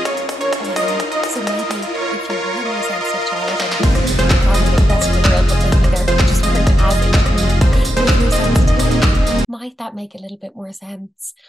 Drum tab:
CC |----------------|----------------|x---------------|----------------|
HH |xxoxxxoxxxoxxxox|----------------|xxoxxxoxxxoxxxox|xxoxxxoxxxoxxxox|
TB |----------------|----------------|xxxxxxxxxxxxxxxx|xxxxxxxxxxxxxxxx|
CP |----------------|----------------|----x-------x---|----x----x--x---|
SD |----------------|-------------ooo|-r--------r-----|-r------r----r--|
BD |o-o-o-o-o-o-o-o-|----------------|o---o---o---o---|o---o---o---o---|

CC |----------------|
HH |xxoxxxoxxxoxxxox|
TB |xxxxxxxxxxxxxxxx|
CP |----x-------x---|
SD |-r--------r-----|
BD |o---o---o---o---|